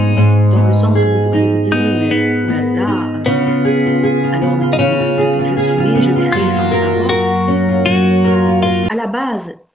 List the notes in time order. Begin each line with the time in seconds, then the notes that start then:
Already playing: G#2 F#3 B3 D#4
0.17 G#2
0.56 B3
0.95 G#4
1.33 D#4
1.71 B3 D#4
2.10 B3 D#4
2.48 B3
2.87 D#4
3.25 C#3 B3 F4
3.47 F4
3.65 G#4
3.86 F4
4.03 G#4
4.24 F4
4.42 B3
4.61 F4
4.73 D#4
4.79 C#3 C#4
5.00 F4
5.18 G#4
5.39 F4
5.57 G#4
5.78 F4
5.95 B3
6.16 F4
6.32 F#2 F#3 A#3 F4
6.54 F4
6.71 A#4
6.93 F4
7.09 F#4 A#4
7.48 C#4
7.68 F4
7.86 F#3 F#4
8.24 A#4
8.36 F4
8.46 F4
8.63 F4 A#4
8.83 F4